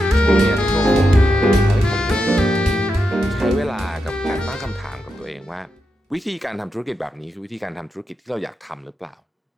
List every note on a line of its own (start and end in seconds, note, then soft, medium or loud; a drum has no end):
0.00 0.10 F2 medium
0.00 0.13 G4 medium
0.11 0.39 D2 medium
0.11 0.57 A#4 medium
0.11 kick soft
0.11 ride medium
0.27 0.38 G3 medium
0.27 0.38 D4 medium
0.27 0.38 F4 medium
0.27 0.38 A#4 medium
0.39 0.67 G1 medium
0.39 kick soft
0.39 hi-hat pedal medium
0.39 ride medium
0.56 1.17 G#4 medium
0.56 ride soft
0.68 0.95 G#1 medium
0.68 kick soft
0.68 ride medium
0.84 1.22 D3 medium
0.84 1.22 C4 medium
0.84 1.22 F4 medium
0.84 1.22 G#4 medium
0.96 1.23 F#1 medium
0.96 kick soft
0.96 hi-hat pedal soft
0.96 ride medium
1.13 1.71 G4 medium
1.13 kick medium
1.13 ride medium
1.24 1.40 G1 medium
1.41 1.52 G3 medium
1.41 1.52 B3 medium
1.41 1.52 F4 medium
1.41 1.52 G#4 medium
1.41 muted upright bass stroke soft
1.53 1.80 G#1 medium
1.53 kick soft
1.53 hi-hat pedal medium
1.53 ride medium
1.70 ride soft
1.81 2.08 C2 medium
1.81 2.12 F4 medium
1.81 kick soft
1.81 ride medium
2.09 2.36 D#2 medium
2.09 2.40 A4 medium
2.09 kick soft
2.09 hi-hat pedal medium
2.09 ride medium
2.27 2.63 F3 medium
2.27 2.64 A#3 medium
2.27 2.64 D4 medium
2.38 2.65 G2 medium
2.38 2.91 G4 medium
2.38 kick soft
2.38 ride medium
2.55 ride soft
2.66 2.93 A2 medium
2.66 kick soft
2.66 hi-hat pedal medium
2.66 ride medium
2.89 2.98 E4 medium
2.94 3.21 G2 medium
2.94 3.52 F4 medium
2.94 kick soft
2.94 ride medium
3.11 3.21 G3 medium
3.11 3.21 A#3 medium
3.11 3.22 D#4 medium
3.22 3.31 C2 medium
3.22 kick soft
3.22 hi-hat pedal soft
3.22 ride medium
3.31 3.39 A#1 medium
3.40 3.49 G1 medium
3.40 3.50 D3 medium
3.40 3.50 A3 medium
3.40 3.50 C4 medium
3.40 3.50 F#4 medium
3.40 ride soft
3.51 3.66 D2 medium
3.51 kick soft
3.51 ride medium
3.66 muted upright bass stroke soft
3.79 4.06 D#2 medium
3.79 kick soft
3.79 hi-hat pedal medium
3.79 ride medium
3.96 ride soft
4.07 4.34 C2 medium
4.07 4.40 G4 medium
4.07 kick soft
4.07 ride medium
4.24 4.34 A#3 medium
4.24 4.34 D#4 medium
4.24 4.35 G4 medium
4.24 snare soft
4.35 4.51 F1 medium
4.35 4.56 A#4 loud
4.35 kick soft
4.35 hi-hat pedal medium
4.35 ride medium
4.52 4.67 C5 loud
4.52 muted upright bass stroke soft
4.52 ride medium
4.63 4.91 G1 medium
4.63 4.81 A#4 medium
4.63 kick soft
4.82 5.13 A4 medium
4.91 5.19 A#1 medium
4.91 kick soft
4.91 hi-hat pedal medium
4.91 ride medium
5.09 5.46 G3 medium
5.09 5.46 A#3 medium
5.09 5.47 D#4 medium
5.09 5.21 C5 medium
5.09 snare medium
5.09 ride soft
5.20 5.35 C2 medium
5.20 5.29 A#4 medium
5.20 kick soft
5.20 ride soft
5.36 5.69 A4 loud
5.36 muted upright bass stroke soft
5.48 5.57 D#2 medium
5.48 kick soft
5.48 hi-hat pedal soft
5.48 ride medium
5.57 5.65 C2 soft
5.65 5.75 A#1 medium
5.65 5.75 D3 medium
5.65 5.76 A3 medium
5.65 5.76 C4 medium
5.65 5.76 F#4 medium
5.65 5.77 G4 medium
5.76 6.04 D2 medium
5.76 kick soft
5.76 ride medium
5.80 6.21 F#4 medium
6.04 6.32 C2 medium
6.04 kick soft
6.04 hi-hat pedal soft
6.04 ride medium
6.22 6.32 D3 medium
6.22 6.32 A3 medium
6.22 6.32 C4 medium
6.22 6.33 F#4 medium
6.22 snare medium
6.22 ride soft